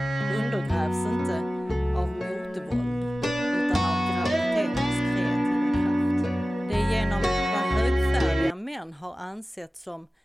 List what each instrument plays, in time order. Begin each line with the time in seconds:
Already playing: nylon-string guitar C#3, cello C#4
0.20 nylon-string guitar G#3
0.69 upright bass F#2, nylon-string guitar F#3, cello B3
1.19 nylon-string guitar C#4
1.69 upright bass C#2, cello A3, nylon-string guitar A4
2.21 nylon-string guitar C#5
2.70 upright bass B1, nylon-string guitar B3, cello B3
3.22 twelve-string acoustic guitar D4, nylon-string guitar B4 C#5 D5
3.73 upright bass F#2, nylon-string guitar F#3, twelve-string acoustic guitar F#4
4.24 twelve-string acoustic guitar E4, nylon-string guitar B4 C#5 D5
4.74 upright bass B1, nylon-string guitar F#3, twelve-string acoustic guitar D4
5.24 nylon-string guitar B4 C#5 D5
5.73 upright bass F#2, nylon-string guitar F#3
6.24 nylon-string guitar B4 C#5 D5
6.72 upright bass F#1, nylon-string guitar F#3, cello C#4
7.21 nylon-string guitar F#4 A#4 C#5, twelve-string acoustic guitar F#4
7.71 upright bass C#2, nylon-string guitar C#3
8.20 twelve-string acoustic guitar E4, nylon-string guitar F#4 A#4 C#5